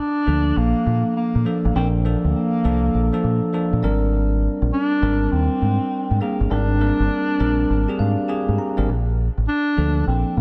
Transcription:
0.00 bass clarinet D4
0.26 fingered electric bass D2, tine electric piano F3 A#3 D4 A4
0.57 fingered electric bass A#1, bass clarinet A#3
0.86 fingered electric bass A#2
1.16 bass clarinet A#3
1.35 fingered electric bass A#2
1.45 tine electric piano F3 A#3 D4 A4
1.65 fingered electric bass A1
1.75 fingered electric bass A#1, tine electric piano F3 A#3 D4 A#4, bass clarinet C4
2.05 tine electric piano F3 A#3 D4 A4, bass clarinet A#3
2.24 fingered electric bass D2
2.64 fingered electric bass C2, tine electric piano F3 A#3 D4 A4
2.94 fingered electric bass A#1
3.13 tine electric piano F3 A#3 D4 A4
3.24 fingered electric bass A#2
3.53 tine electric piano F3 A#3 D4 A4
3.73 fingered electric bass A#2
3.83 fingered electric bass G#1, tine electric piano G3 C4 D4 A#4
4.62 fingered electric bass A#1
4.73 bass clarinet D4
5.02 fingered electric bass G#1, tine electric piano G3 C4 D4 A#4
5.32 fingered electric bass D#2, bass clarinet C4
5.62 fingered electric bass G#2
6.11 fingered electric bass G#2
6.20 tine electric piano G3 C4 D4 G#4, bass clarinet A#3
6.40 fingered electric bass G1
6.50 fingered electric bass G#1, tine electric piano G3 C4 D4 A#4, bass clarinet D4
6.80 tine electric piano G3 A#3 D4 A#4
6.87 tine electric piano C4
7.00 fingered electric bass G1
7.39 fingered electric bass A#1, tine electric piano G3 C4 D4 A#4
7.70 fingered electric bass G#1
7.88 tine electric piano C4 D4 G4 G#4
7.99 fingered electric bass G#2, tine electric piano F5
8.28 tine electric piano C4 D4 G4 G#4 G#5
8.48 fingered electric bass G#2
8.58 tine electric piano A#5
8.77 fingered electric bass G#1, tine electric piano G3 C4 D4 A#4
8.89 fingered electric bass A#1
9.37 fingered electric bass A1
9.48 bass clarinet D4
9.77 fingered electric bass D2, tine electric piano F3 A#3 D4 A4
10.07 fingered electric bass A#1, bass clarinet C4
10.37 fingered electric bass A#2, bass clarinet A#3

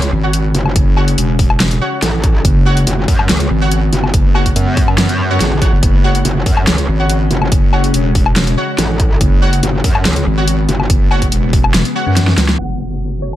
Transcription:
Already playing: wobble bass C#2, ambient pad C#3 G#3 C#4
0.02 closed hi-hat
0.12 wobble bass G#1
0.23 synth stab F#4 C#5 F#5
0.33 closed hi-hat
0.55 wobble bass F#1, closed hi-hat
0.66 low woodblock
0.76 wobble bass F#1, kick, closed hi-hat
0.97 synth stab F#4 C#5 F#5, low woodblock
1.08 closed hi-hat
1.18 wobble bass E1, closed hi-hat
1.39 kick, open hi-hat
1.50 low woodblock
1.60 snare, closed hi-hat
1.71 closed hi-hat
1.81 synth stab F#4 C#5 F#5
2.02 wobble bass A1, snare, closed hi-hat
2.24 kick, closed hi-hat
2.45 wobble bass F#1, ambient pad B3, kick, closed hi-hat
2.66 synth stab F#4 C#5 F#5
2.77 closed hi-hat
2.87 wobble bass F#1, closed hi-hat
3.08 wobble bass F#2, kick, open hi-hat
3.19 low woodblock
3.29 wobble bass C#2, snare, closed hi-hat
3.40 closed hi-hat
3.50 wobble bass G#1
3.61 synth stab F#4 C#5 F#5
3.71 closed hi-hat
3.93 wobble bass F#1, closed hi-hat
4.04 low woodblock
4.14 wobble bass F#1, kick, closed hi-hat
4.35 synth stab F#4 C#5 F#5, low woodblock
4.46 kick, closed hi-hat
4.56 wobble bass F#2, closed hi-hat
4.77 kick, open hi-hat
4.88 low woodblock
4.98 snare, closed hi-hat
5.09 closed hi-hat
5.30 synth stab F#4 C#5 F#5
5.41 wobble bass G#1, snare, closed hi-hat
5.62 synth stab F#4 C#5 F#5, kick, closed hi-hat
5.73 wobble bass F#1
5.83 wobble bass F#1, ambient pad C#4, kick, closed hi-hat
6.04 synth stab F#4 C#5 F#5
6.15 closed hi-hat
6.25 wobble bass F#1, closed hi-hat
6.46 wobble bass F#2, kick, open hi-hat
6.57 low woodblock
6.67 wobble bass C#2, snare, closed hi-hat
6.78 closed hi-hat
6.88 wobble bass G#1
6.99 synth stab F#4 C#5 F#5
7.10 closed hi-hat
7.31 wobble bass F#1, closed hi-hat
7.42 low woodblock
7.52 wobble bass F#1, kick, closed hi-hat
7.73 synth stab F#4 C#5 F#5, low woodblock
7.84 closed hi-hat
7.94 wobble bass E1, closed hi-hat
8.15 kick, open hi-hat
8.26 low woodblock
8.36 snare, closed hi-hat
8.47 closed hi-hat
8.57 synth stab F#4 C#5 F#5
8.78 wobble bass A1, snare, closed hi-hat
9.00 kick, closed hi-hat
9.21 wobble bass F#1, ambient pad B3, kick, closed hi-hat
9.42 synth stab F#4 C#5 F#5
9.53 closed hi-hat
9.63 wobble bass F#1, closed hi-hat
9.84 wobble bass F#2, kick, open hi-hat
9.95 low woodblock
10.05 wobble bass C#2, snare, closed hi-hat
10.16 closed hi-hat
10.26 wobble bass G#1
10.37 synth stab F#4 C#5 F#5
10.48 closed hi-hat
10.69 wobble bass F#1, closed hi-hat
10.80 low woodblock
10.90 wobble bass F#1, kick, closed hi-hat
11.11 synth stab F#4 C#5 F#5, low woodblock
11.22 kick, closed hi-hat
11.32 wobble bass E1, closed hi-hat
11.53 kick, open hi-hat
11.64 low woodblock
11.74 wobble bass E1, snare, closed hi-hat
11.85 closed hi-hat
11.95 synth stab F#4 C#5 F#5
12.06 wobble bass F#2
12.17 snare, closed hi-hat
12.28 snare
12.38 wobble bass C#2, snare, closed hi-hat
12.49 snare
12.59 wobble bass F#1, ambient pad F#3 C#4 F#4 A4, synth pluck F#5, closed hi-hat, impact
12.87 ambient pad B4 A5
12.91 closed hi-hat
13.01 closed hi-hat
13.21 synth pluck C#5, ambient pad E5, closed hi-hat

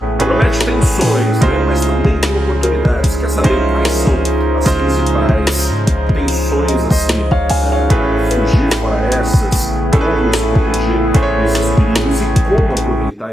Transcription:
Already playing: 808-style bass A1, grand piano A2 A3 C#4 G#4 B4, ambient pad A3 C#4 E4 G#4
0.19 grand piano A2 A3 C#4 G#4 B4, closed hi-hat
0.42 808-style bass A1, kick
0.60 snare, closed hi-hat
0.83 808-style bass A1, kick
1.01 808-style bass A2, open hi-hat
1.41 808-style bass C#2, grand piano C#3 G#3 D#4 F4 C5, ambient pad F3 D#4 C5, kick, closed hi-hat
1.82 closed hi-hat
2.05 808-style bass C#2, kick
2.23 snare, closed hi-hat
2.63 synth bell A#4, closed hi-hat
2.85 808-style bass C#2, kick
3.04 kick, closed hi-hat
3.44 808-style bass C2, grand piano G#3 C#4 D#4 E4 C5, kick, closed hi-hat
3.52 grand piano F4
3.85 synth bell A#4, snare, closed hi-hat
4.07 808-style bass C#2, kick
4.25 closed hi-hat
4.65 808-style bass C#2, grand piano C#3 G#3 D#4 F4 C5, kick, closed hi-hat
5.07 closed hi-hat
5.29 808-style bass C#2, kick
5.47 snare, closed hi-hat
5.69 808-style bass G#2
5.87 808-style bass C#2, kick, closed hi-hat
6.09 kick
6.28 closed hi-hat
6.68 synth bell D#5, closed hi-hat
6.90 808-style bass C#2, grand piano C5 D#5, kick
7.09 snare, closed hi-hat
7.31 808-style bass C#2, grand piano C#5 F5, kick
7.50 808-style bass C#2, grand piano F5 G#5, open hi-hat
7.72 grand piano C#5 F5
7.90 808-style bass A1, grand piano A2 A3 C#4 G#4 B4, ambient pad C#3 A3 B3 E4 G#4, kick, closed hi-hat
8.31 synth bell B4, closed hi-hat
8.53 808-style bass A1, kick
8.71 snare, closed hi-hat
9.12 closed hi-hat
9.34 808-style bass A1, kick
9.52 kick, closed hi-hat
9.92 808-style bass A1, grand piano A2 A3 C#4 G#4 A4, synth bell B5, kick, closed hi-hat
10.01 grand piano B4
10.33 snare, closed hi-hat
10.55 808-style bass A1, kick
10.74 closed hi-hat
11.14 808-style bass A1, grand piano A2 A3 C#4 G#4 C5, ambient pad C#4, kick, closed hi-hat
11.22 grand piano C#5
11.55 synth bell C#6, snare, closed hi-hat
11.77 808-style bass A1, kick
11.96 snare, closed hi-hat
12.36 808-style bass A1, kick, closed hi-hat
12.58 kick
12.77 closed hi-hat

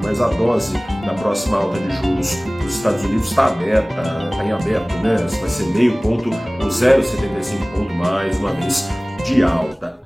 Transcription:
Already playing: nylon-string guitar G2 A#3 G4, transistor combo organ F5 A#5 C6
0.02 fingered electric bass C2, nylon-string guitar E3, clean electric guitar C5, closed hi-hat, low conga, maracas
0.17 fingered electric bass E2, high conga, maracas
0.30 nylon-string guitar F2 E4, fingered electric bass F2, clean electric guitar A#4, transistor combo organ F5 G5, kick, cross-stick, low agogo, maracas
0.46 clean electric guitar A4, high conga
0.60 fingered electric bass C2, nylon-string guitar C4, closed hi-hat, maracas
0.74 clean electric guitar A#4 F#5, kick, cross-stick, high conga, low agogo, maracas
0.88 fingered electric bass G2, nylon-string guitar F3 G3, clean electric guitar A4 G5, kick, maracas
1.03 clean electric guitar A#4 F5, high conga
1.17 nylon-string guitar C4, clean electric guitar E5, closed hi-hat, low conga, low agogo, maracas
1.31 clean electric guitar D5
1.46 nylon-string guitar G4, clean electric guitar C5, kick, high conga, maracas
1.60 fingered electric bass F3, cross-stick, low agogo
1.75 nylon-string guitar C3 C4, clean electric guitar C5, closed hi-hat, low conga, maracas
1.89 fingered electric bass C2, clean electric guitar A#4 E5, maracas
2.03 nylon-string guitar A2, clean electric guitar A4 F5, kick, cross-stick, low agogo, maracas
2.19 clean electric guitar C5
2.31 fingered electric bass F2, nylon-string guitar A#2, clean electric guitar G4 A#4, closed hi-hat, low conga, maracas
2.45 fingered electric bass F2, clean electric guitar F4 C5, high conga
2.60 fingered electric bass C2, nylon-string guitar C3 A#3, clean electric guitar G4, transistor combo organ A#5, kick, cross-stick, low agogo, maracas
2.75 high conga
2.89 fingered electric bass G2, clean electric guitar G4, closed hi-hat, maracas
3.03 clean electric guitar C5, kick, cross-stick, low agogo
3.18 fingered electric bass F2, nylon-string guitar F3 A#3, kick, maracas
3.31 clean electric guitar A#4, high conga
3.45 clean electric guitar G4, nylon-string guitar G4, cross-stick, closed hi-hat, low conga, low agogo, maracas
3.60 clean electric guitar A#4
3.73 nylon-string guitar G4, clean electric guitar C5, kick, high conga, maracas
3.89 fingered electric bass C3, clean electric guitar G4 D5, cross-stick, low agogo
4.02 nylon-string guitar G2 G4, clean electric guitar G4 E5, closed hi-hat, low conga, maracas
4.19 fingered electric bass G2, clean electric guitar F5
4.32 nylon-string guitar G4, clean electric guitar A#4 G5, kick, cross-stick, low agogo, maracas
4.47 clean electric guitar G4
4.60 fingered electric bass C2, clean electric guitar C5, closed hi-hat, low conga, maracas
4.74 fingered electric bass F2, clean electric guitar F5, high conga, maracas
4.89 fingered electric bass A#1, nylon-string guitar A#2 D3 A#3 C4 F4, clean electric guitar A#4 E5, transistor combo organ D5, kick, cross-stick, low agogo, maracas
5.04 clean electric guitar A4 F5, high conga
5.17 fingered electric bass F2, nylon-string guitar C4, clean electric guitar D5, closed hi-hat, maracas
5.32 clean electric guitar A#4 C5, kick, cross-stick, high conga, low agogo
5.46 fingered electric bass D2, nylon-string guitar D3 G3, clean electric guitar A4 D5, kick, maracas
5.61 nylon-string guitar A#3, clean electric guitar A#4, high conga
5.75 nylon-string guitar C4, closed hi-hat, low conga, low agogo, maracas
5.90 clean electric guitar D5
6.03 nylon-string guitar F4, muted clean electric guitar stroke, kick, high conga, maracas
6.18 fingered electric bass A#2, cross-stick, low agogo
6.32 nylon-string guitar F2 C4, clean electric guitar C5 E5, closed hi-hat, low conga, maracas
6.46 fingered electric bass F2, clean electric guitar A#4 C#5
6.60 nylon-string guitar F4, clean electric guitar A4 D5, kick, cross-stick, low agogo, maracas
6.75 clean electric guitar F4
6.89 fingered electric bass A#1, clean electric guitar A#4, closed hi-hat, low conga, maracas
7.04 fingered electric bass A#1, clean electric guitar C5, maracas
7.18 fingered electric bass C2, nylon-string guitar C3 F3 A#3 G4, clean electric guitar G4, transistor combo organ F5 C6, kick, cross-stick, low agogo, maracas
7.32 high conga
7.46 fingered electric bass G2, clean electric guitar G4, nylon-string guitar G4, closed hi-hat, maracas
7.60 clean electric guitar C5, kick, cross-stick, high conga, low agogo
7.75 fingered electric bass F2, nylon-string guitar F3 A#3, kick, maracas
7.89 clean electric guitar A#4
8.03 clean electric guitar G4, nylon-string guitar G4, cross-stick, closed hi-hat, low conga, low agogo, maracas
8.19 clean electric guitar A#4
8.33 nylon-string guitar G4, kick, high conga, maracas
8.47 fingered electric bass C3, clean electric guitar G4, cross-stick, low agogo
8.61 nylon-string guitar G2 G4, clean electric guitar G4 F5, closed hi-hat, low conga, maracas
8.76 fingered electric bass G2
8.90 nylon-string guitar G4, clean electric guitar A#4, kick, cross-stick, low agogo, maracas
9.05 clean electric guitar A#4
9.18 fingered electric bass C2, clean electric guitar C5, closed hi-hat, low conga, maracas
9.33 fingered electric bass C2, high conga, maracas
9.46 nylon-string guitar F2 G4, fingered electric bass F2, clean electric guitar A#4, transistor combo organ F5 G5, kick, cross-stick, low agogo, maracas
9.62 clean electric guitar A4, high conga

